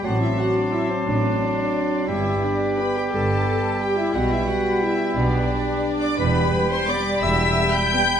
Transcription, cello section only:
X:1
M:3/4
L:1/8
Q:1/4=174
K:G
V:1 name="Cello section" clef=bass
A,,2 z4 | A,,2 z4 | G,,2 z4 | G,,2 z4 |
B,,2 z4 | B,,2 z4 | E,,2 z4 | E,,2 z4 |]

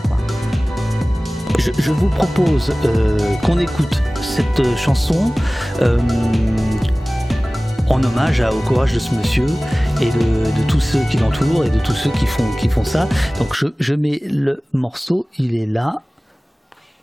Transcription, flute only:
X:1
M:4/4
L:1/16
Q:"Swing 16ths" 1/4=124
K:Dmix
V:1 name="Flute"
z4 z B3 z4 B B z2 | z8 z2 f z d d z2 | d z2 B6 z6 z | z8 z2 g z d d z2 |
z4 z B3 z4 B B z2 | z8 z2 f z d d z2 | d z2 B6 z6 z |]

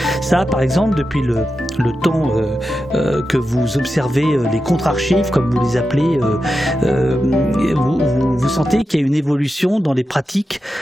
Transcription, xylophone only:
X:1
M:5/4
L:1/8
Q:1/4=136
K:Clyd
V:1 name="Xylophone"
a z c' z e' z2 a' z c' | a z c' z e' z2 a' z c' | g f z g d' c' z b d' z | g f z g d' c' z b d' z |]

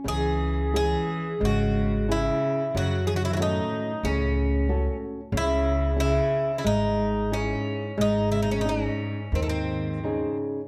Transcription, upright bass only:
X:1
M:4/4
L:1/8
Q:1/4=90
K:C#m
V:1 name="Upright bass" clef=bass
C,,4 G,,,4 | F,,4 C,,4 | C,,4 G,,,4 | G,,,4 D,,4 |]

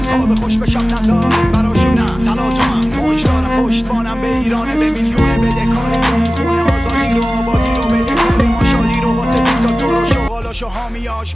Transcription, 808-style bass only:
X:1
M:4/4
L:1/16
Q:1/4=140
K:Bbm
V:1 name="808-style bass" clef=bass
F,,, F,, F,,, z3 F,,,6- F,,, F,,, F,,,2 | E,,8 z2 E,,2 z2 E,,2 | z16 | B,,,6 D,,3 B,,,3 z2 B,,,2- |
B,,, B,, B,,, z3 B,,,6- B,,, B,,, B,,,2 | B,,,8 D,2 B,,,2 z2 B,,,2 |]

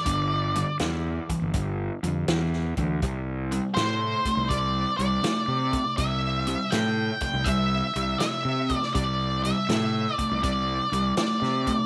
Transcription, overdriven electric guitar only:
X:1
M:4/4
L:1/8
Q:"Swing" 1/4=81
K:C
V:1 name="Overdriven electric guitar" clef=bass
[G,,D,] [G,,D,] [G,,E,] [G,,E,] [G,,D,] [G,,D,] [G,,E,] [G,,E,] | [C,G,] [C,G,] [C,A,] [C,A,] [C,G,] [C,G,] [C,A,] [C,A,] | [C,G,] [C,G,] [C,A,] [C,A,] [C,G,] [C,G,] [C,A,] [C,A,] | [C,G,] [C,G,] [C,A,] [C,A,] [C,G,] [C,G,] [C,A,] [C,A,] |]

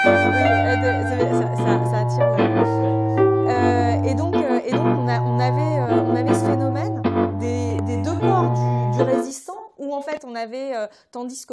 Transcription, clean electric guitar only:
X:1
M:12/8
L:1/8
Q:3/8=51
K:Gmix
V:1 name="Clean electric guitar"
[G,B,FA] z2 [B,FA] [G,B,FA] z [G,B,FA] z2 [B,FA] z [B,FA] | [G,B,FA] z2 [B,FA] [G,B,FA] z [G,B,FA] z2 [B,FA] z [B,FA] |]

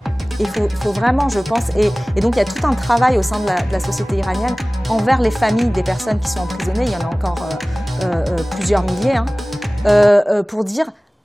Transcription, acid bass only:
X:1
M:4/4
L:1/16
Q:"Swing 16ths" 1/4=119
K:Bm
V:1 name="Acid bass" clef=bass
B,, D, B, F, B, F, B,, B,, F, D, B, D, A,, B, B,, B,, | B,, D, B, F, B, F, B,, B,, F, D, B, D, A,, B, B,, B,, | B,, D, B, F, B, F, B,, B,, F, D, A,, B,, A,, B,, B,, B, | B,, D, B, F, B, F, B,, B,, F, D, B, D, A,, B, B,, B,, |
B,, D, B, F, B, F, B,, B,, F, D, B, D, A,, B, B,, B,, |]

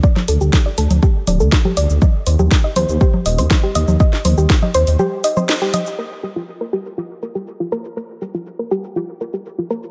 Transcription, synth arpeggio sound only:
X:1
M:4/4
L:1/16
Q:1/4=121
K:Gm
V:1 name="Synth arpeggio sound"
d z A G z d A z G z d A z G d z | e z c G z e c z G z e c z G e z | e z c G z e c z G z e c z G e z | B z G F z B G z F z B G z F B z |
B z G F z B G z F z B G z F B z |]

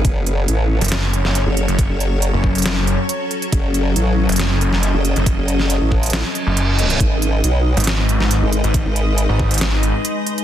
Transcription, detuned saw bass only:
X:1
M:4/4
L:1/16
Q:1/4=138
K:F#dor
V:1 name="Detuned saw bass" clef=bass
z6 z F,,,4 F,,,2 z2 F,,,- | F,,, z4 F,,,6 z4 z | z6 z F,,,4 F,,,2 z2 F,,,- | F,,, z8 z2 F,,,4- F,,, |
z6 z G,,,4 G,,,2 z2 G,,,- | G,,, z4 G,,,6 z4 z |]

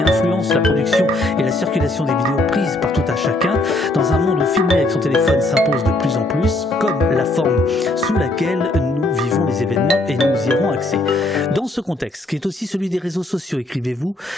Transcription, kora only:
X:1
M:4/4
L:1/16
Q:"Swing 16ths" 1/4=104
K:Amix
V:1 name="Kora"
G c2 B2 f2 e2 D e2 A3 z | f g f e d c d c B A G F G F E F- | F c2 B2 f2 e2 d e2 A3 z | z G2 F3 z B2 A B2 E3 z |
z d2 d B3 A2 G e2 B d3 |]
V:2 name="Kora"
A,,2 z E,2 z A,2 C2 z A,2 z C2 | E,2 z B,2 z E2 G2 z E2 z G2 | A,,2 z E,2 z A,2 C2 z A,2 z C2 | E,2 z B,2 z E2 G2 z E2 z G2 |
G,,2 z G,2 z D,2 D,2 z G,,2 z D,2 |]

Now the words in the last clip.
influence la production et la circulation des vidéos prises par tout à chacun dans un monde où filmer avec son téléphone s'impose de plus en plus comme la forme sous laquelle nous vivons les événements et nous y avons accès. Dans ce contexte, qui est aussi celui des réseaux sociaux, écrivez-vous,